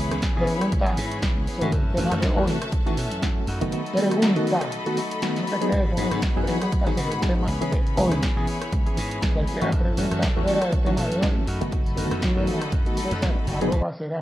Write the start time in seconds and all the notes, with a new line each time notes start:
Already playing: E3 B3 C#4 E4 G#4 C#5 B5
0.00 C#4
0.11 C#2 B3 C#4 G#4, cross-stick, closed hi-hat
0.22 E3 B3 C#4 G#4, kick, snare, closed hi-hat
0.36 B2 E3 B3 C#4 G#4
0.47 E3 B3 C#4 G#4, open hi-hat
0.61 cross-stick, closed hi-hat
0.72 C#2, kick, closed hi-hat
0.86 E3 B3 C#4 G#4, closed hi-hat
0.97 G#2 E3 B3 C#4 G#4, open hi-hat
1.12 closed hi-hat
1.22 B1 E3 B3 C#4 G#4, kick, snare, closed hi-hat
1.37 C#2
1.47 E3 B3 C#4 G#4, muted slap bass stroke, open hi-hat
1.61 G#2 E3 A3 B3 C#4 F#4 G#4, closed hi-hat
1.72 F#2 E3 A3 C#4 F#4 A4 E5 A5, kick, closed hi-hat
1.97 F#2 E3 A3 C#4 F#4 A4, open hi-hat
2.11 F#2 A3 C#4 A4, cross-stick, closed hi-hat
2.22 E3 A3 C#4 A4, kick, snare, closed hi-hat
2.36 E2 E3 A3 C#4 F#4
2.47 E3 A3 C#4 A4, snare, open hi-hat
2.62 cross-stick, closed hi-hat
2.72 muted slap bass stroke, kick, closed hi-hat
2.86 D#3 E3 A3 C#4 F#4 A4, closed hi-hat
2.97 B2 E3 A3 C#4 A4, open hi-hat
3.11 F#2, closed hi-hat
3.22 E3 A3 C#4 F#4 A4, kick, snare, closed hi-hat
3.47 F#2 F#3 A3 D#4 F#4 A4 D#5 B5, open hi-hat
3.61 F#1 D#3 A3 B3 D#4 F#4, closed hi-hat
3.72 F#3 A3 D#4 F#4, closed hi-hat
3.86 closed hi-hat
3.97 D#3 F#3 A3 B3 D#4 F#4, open hi-hat
4.11 A3 D#4 F#4, cross-stick, closed hi-hat
4.22 F#3 A3 D#4 F#4, snare, closed hi-hat
4.36 D#3 A3 B3 F#4, closed hi-hat
4.47 F#3 A3 D#4 F#4, open hi-hat
4.61 cross-stick, closed hi-hat
4.72 closed hi-hat
4.86 D#3 A3 B3 D#4 F#4, closed hi-hat
4.97 F#3 A3 D#4 F#4, open hi-hat
5.11 closed hi-hat
5.22 D#3 F#3 A3 B3 D#4 F#4, snare, closed hi-hat
5.36 snare, closed hi-hat
5.47 F#3 A3 D#4 F#4, open hi-hat
5.61 F#3 A3 B3 D#4 F#4 G#4, closed hi-hat
5.72 G#2 B3 D#4 F#4 G#4 F#5, kick, closed hi-hat
5.97 G#2 F#3 B3 D#4 F#4 G#4, open hi-hat
6.11 G#2 D#4 F#4, cross-stick, closed hi-hat
6.22 B3 D#4 F#4, kick, snare, closed hi-hat
6.36 F#2 F#3 B3 D#4 G#4
6.47 B3 D#4 F#4, snare, open hi-hat
6.62 cross-stick, closed hi-hat
6.72 muted slap bass stroke, kick, closed hi-hat
6.86 D#3 F#3 B3 D#4 F#4 G#4, closed hi-hat
6.97 C#3 B3 D#4 F#4, open hi-hat
7.12 G#2, closed hi-hat
7.22 F#3 B3 D#4 F#4 G#4, kick, snare, closed hi-hat
7.47 C#2 E3 B3 C#4 E4 G#4 C#5, open hi-hat
7.61 C#3 E3 B3 C#4 G#4, closed hi-hat
7.72 E3 B3 C#4 G#4, kick, closed hi-hat
7.87 closed hi-hat
7.97 C#2 E3 B3 C#4 G#4, open hi-hat
8.11 C#2 B3 C#4 G#4, cross-stick, closed hi-hat
8.22 E3 B3 C#4 G#4, kick, snare, closed hi-hat
8.36 B2 E3 B3 C#4 G#4
8.47 E3 B3 C#4 G#4, open hi-hat
8.62 cross-stick, closed hi-hat
8.72 C#2, kick, closed hi-hat
8.86 E3 B3 C#4 G#4, closed hi-hat
8.97 G#2 E3 B3 C#4 G#4, open hi-hat
9.11 closed hi-hat
9.22 B1 E3 B3 C#4 G#4, kick, snare, closed hi-hat
9.37 C#2
9.47 E3 B3 C#4 G#4, muted slap bass stroke, open hi-hat
9.61 G#2 E3 A3 B3 C#4 F#4 G#4, closed hi-hat
9.72 F#2 E3 A3 C#4 F#4 A4 E5 A5, kick, closed hi-hat
9.97 F#2 E3 A3 C#4 F#4 A4, open hi-hat
10.11 F#2 A3 C#4 A4, cross-stick, closed hi-hat
10.22 E3 A3 C#4 A4, kick, snare, closed hi-hat
10.36 E2 E3 A3 C#4 F#4
10.47 E3 A3 C#4 A4, snare, open hi-hat
10.62 cross-stick, closed hi-hat
10.72 muted slap bass stroke, kick, closed hi-hat
10.86 D#3 E3 A3 C#4 F#4 A4, closed hi-hat
10.97 B2 E3 A3 C#4 A4, open hi-hat
11.12 F#2, closed hi-hat
11.22 E3 A3 C#4 F#4 A4, kick, snare, closed hi-hat
11.47 F#2 F#3 A3 D#4 F#4 A4 D#5 B5, open hi-hat
11.61 F#1 D#3 A3 B3 D#4 F#4, closed hi-hat
11.72 F#3 A3 D#4 F#4, kick, closed hi-hat
11.86 closed hi-hat
11.96 F#2 D#3 F#3 A3 B3 D#4 F#4, open hi-hat
12.11 F#2 A3 D#4 F#4, cross-stick, closed hi-hat
12.22 F#3 A3 D#4 F#4, kick, snare, closed hi-hat
12.36 F#2 D#3 A3 B3 F#4
12.47 F#3 A3 D#4 F#4, open hi-hat
12.62 cross-stick, closed hi-hat
12.72 F#2, kick, closed hi-hat
12.86 D#3 A3 B3 D#4 F#4, closed hi-hat
12.97 F#3 A3 D#4 F#4, open hi-hat
13.11 F#2, closed hi-hat
13.22 D#3 F#3 A3 B3 D#4 F#4, kick, snare, closed hi-hat
13.47 F#1 F#3 A3 D#4 F#4, open hi-hat
13.61 F#3 B3 D#4 F#4 G#4, closed hi-hat
13.72 F#3 B3 D#4 F#4 G#4 F#5, kick, closed hi-hat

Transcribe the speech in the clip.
preguntas sobre el tema de hoy. Pregunta, no te quedes con ella, pregunta sobre el tema de hoy. Cualquiera pregunta fuera del tema de hoy, se lo escriben a César arroba